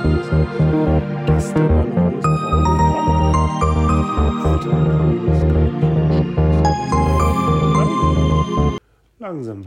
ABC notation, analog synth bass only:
X:1
M:4/4
L:1/16
Q:1/4=109
K:Eb
V:1 name="Analog synth bass" clef=bass
E,, z E,, z E,, E, E,, z2 E,, z E, E,, z F,, z | E,, z E,, E,, E,, z E,, E,, E,, z E,, E,, E,, z D,, z | E,, z E,, E,, E,, z E,, E,, E,, z E,, E,, E,, z E,,2- | E,, z E,, E,, E,, z E,, E,, E,, z E,, E,, E,, z D,, z |]